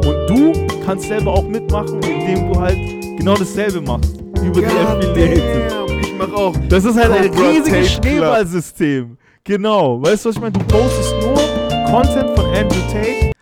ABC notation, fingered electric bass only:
X:1
M:4/4
L:1/16
Q:"Swing 16ths" 1/4=90
K:Bb
V:1 name="Fingered electric bass" clef=bass
E,,2 z F,, z3 D,, z6 G,,,2 | G,,, z2 G,, z3 D,, z2 F,,2 z C,, =B,,,2 | C,,2 z D,, z3 C,, z6 B,,,2 | z16 |
B,,,8 z2 A,,,2 B,,,2 z C,, |]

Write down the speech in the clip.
Und du kannst selber auch mitmachen, indem du halt genau dasselbe machst. Über die God Affiliated. damn. Ich mach auch. Das ist halt ein Cobra riesiges Tate Club. Schneeballsystem. Genau. Weißt du, was ich meine? Du postest nur Content von Andrew Tate,